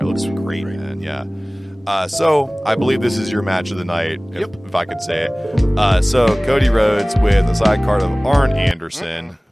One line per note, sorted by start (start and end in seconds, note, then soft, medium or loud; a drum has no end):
0.01 2.75 G2 medium
0.01 2.76 A#3 medium
0.06 2.78 C#4 medium
0.06 2.79 E4 medium
0.11 2.80 G4 medium
2.13 2.46 E5 medium
2.48 2.67 C#5 medium
2.68 3.01 A#4 medium
2.77 5.51 G2 medium
2.77 5.53 A3 medium
2.82 5.54 C4 medium
2.82 5.55 E4 medium
2.87 5.56 F4 medium
4.89 5.08 F5 medium
5.10 5.23 D5 medium
5.23 5.43 C5 medium
5.44 5.61 A4 medium
5.53 7.58 A#3 medium
5.53 7.60 D4 medium
5.57 6.92 G1 loud
5.57 7.62 F3 medium
5.57 8.30 A#3 medium
5.57 7.61 F4 medium
5.57 8.30 G4 medium
5.57 7.62 A4 medium
5.57 kick loud
5.57 closed hi-hat medium
5.63 7.63 A4 medium
5.91 kick medium
5.91 closed hi-hat medium
6.27 6.98 D5 medium
6.27 snare loud
6.27 closed hi-hat medium
6.61 kick medium
6.61 closed hi-hat medium
6.96 7.66 F5 medium
6.96 closed hi-hat medium
7.16 muted fingered electric bass stroke medium
7.16 kick medium
7.31 7.60 A1 medium
7.31 kick medium
7.31 closed hi-hat medium
7.62 8.23 C2 loud
7.62 8.32 E3 medium
7.62 8.32 A#3 medium
7.62 8.71 C4 medium
7.62 8.31 D4 medium
7.62 8.34 E4 medium
7.62 8.36 G5 loud
7.62 snare loud
7.62 closed hi-hat loud
7.67 8.34 G4 medium
8.00 closed hi-hat medium
8.29 8.71 D3 medium
8.29 8.71 A3 medium
8.29 8.71 C4 medium
8.29 8.71 D4 medium
8.29 8.71 F4 medium
8.33 8.71 G1 loud
8.33 8.71 G4 medium
8.33 8.69 E5 loud
8.33 kick loud
8.33 closed hi-hat medium
8.39 8.71 A4 medium
8.67 kick medium
8.67 closed hi-hat medium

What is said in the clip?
It looks great, Great. man. Yeah. Uh, so I believe this is your match of the night, if, Yep. if I could say. Uh, so Cody Rhodes with a side card of Arn Anderson.